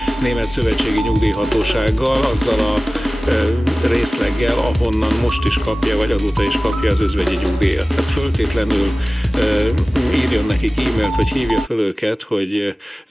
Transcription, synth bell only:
0.00 0.21 A5 medium
0.98 1.34 A5 medium
5.29 5.35 C#6 medium
5.39 5.44 C#6 medium
6.37 6.59 B5 medium
6.73 7.00 E6 medium
11.04 11.10 A5 medium
11.14 11.19 A5 medium
11.50 11.67 A5 medium

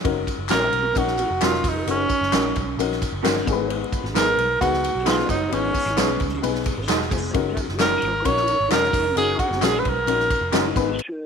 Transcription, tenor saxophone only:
0.51 0.99 A#4 loud
0.98 1.46 F#4 loud
1.44 1.70 F4 medium
1.69 1.89 D#4 medium
1.90 2.76 C#4 loud
4.17 4.59 A#4 loud
4.61 5.09 F#4 loud
5.07 5.29 F4 loud
5.30 5.55 D#4 loud
5.54 6.44 C#4 loud
7.81 8.27 A#4 loud
8.26 8.71 C#5 loud
8.72 9.14 A#4 loud
9.17 9.38 G#4 loud
9.39 9.66 F#4 medium
9.64 9.81 G#4 loud
9.79 9.90 B4 medium
9.88 10.78 A#4 loud

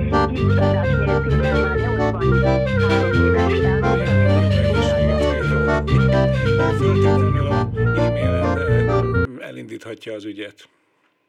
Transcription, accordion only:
0.12 0.24 A#3 medium
0.12 0.24 D4 medium
0.12 0.25 G4 loud
0.61 0.72 A#3 medium
0.61 0.72 D4 medium
0.61 0.72 G4 medium
1.06 1.17 A#3 medium
1.06 1.17 D4 medium
1.06 1.17 G4 medium
1.52 1.63 A3 medium
1.52 1.63 D4 medium
1.52 1.63 F#4 medium
1.98 2.09 A3 medium
1.98 2.10 D4 medium
1.98 2.10 F#4 medium
2.44 2.56 G3 medium
2.44 2.56 C4 medium
2.44 2.56 E4 medium
2.89 3.01 G3 medium
2.89 3.01 C4 medium
2.89 3.01 E4 medium
3.35 3.47 A3 medium
3.35 3.47 C4 medium
3.35 3.48 F4 medium
3.82 3.94 A3 medium
3.82 3.94 C4 medium
3.82 3.94 F4 medium
4.28 4.40 A#3 medium
4.28 4.39 D4 medium
4.28 4.40 G4 medium
4.75 4.87 A#3 medium
4.75 4.86 D4 medium
4.75 4.86 A#4 medium
5.20 5.32 A3 medium
5.20 5.32 D4 medium
5.20 5.32 F#4 medium
5.67 5.78 A3 medium
5.67 5.78 D4 medium
5.67 5.79 F#4 medium
6.12 6.24 C4 medium
6.12 6.24 E4 medium
6.12 6.24 G4 medium
6.58 6.70 C4 medium
6.58 6.70 E4 medium
6.58 6.70 A#4 medium
7.04 7.16 A#3 medium
7.04 7.16 D4 medium
7.04 7.16 G4 medium
7.50 7.62 A#3 medium
7.50 7.62 D4 medium
7.50 7.62 G4 medium
7.97 8.09 A#3 medium
7.97 8.08 D4 medium
7.97 8.08 F4 medium
8.41 8.54 A#3 medium
8.41 8.54 D4 medium
8.41 8.54 F4 medium
8.87 9.00 A#3 medium
8.87 9.00 D4 medium
8.87 9.00 G4 medium

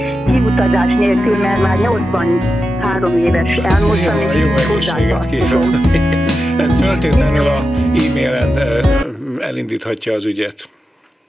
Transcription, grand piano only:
0.00 0.29 C#3 medium
0.28 1.13 B2 medium
0.71 1.57 F#3 soft
1.15 1.98 B2 soft
1.58 2.42 F#3 soft
2.00 2.83 B2 medium
2.43 3.26 F#3 soft
2.85 3.68 B2 soft
3.28 3.69 F#3 soft
3.71 4.12 E3 medium
4.14 4.55 E3 medium
4.56 4.98 E3 medium
4.99 5.40 E3 soft
5.42 5.82 E3 medium
5.84 6.25 E3 soft
6.26 6.67 E3 soft
6.69 7.11 E3 medium
7.11 7.53 C#3 medium
7.54 7.96 C#3 medium
7.97 8.39 C#3 medium
8.40 8.82 C#3 medium
8.83 9.04 C#3 medium

